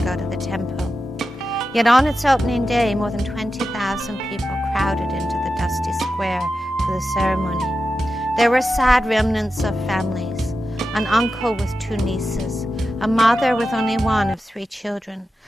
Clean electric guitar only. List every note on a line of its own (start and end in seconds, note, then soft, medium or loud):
1.41 1.59 G4 medium
1.61 1.80 B4 medium
1.80 2.37 A4 medium
3.60 3.79 B4 medium
3.80 4.00 D5 medium
4.00 4.19 C5 medium
4.20 4.77 A4 medium
10.79 10.98 D5 medium
10.99 11.18 C5 medium
11.20 11.39 B4 medium
11.41 11.97 A4 medium
13.19 13.38 B4 medium
13.38 13.58 D5 medium
13.58 13.78 C5 medium
13.78 14.34 A4 medium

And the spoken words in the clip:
go to the temple. Yet on its opening day, more than 20,000 people crowded into the dusty square for the ceremony. There were sad remnants of families an uncle with two nieces, a mother with only one of three children.